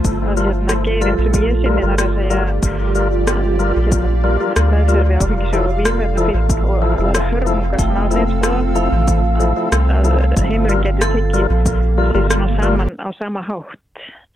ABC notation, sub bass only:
X:1
M:4/4
L:1/16
Q:1/4=93
K:Gdor
V:1 name="Sub bass" clef=bass
G,,,6- G,,, B,,,4 G,,,4- G,,, | G,,,6- G,,, B,,,4 z D,,4 | F,,,6- F,,, A,,,4 F,,,4- F,,, | F,,,6- F,,, A,,,4 z C,,4 |
G,,,6- G,,, B,,,4 G,,,4- G,,, |]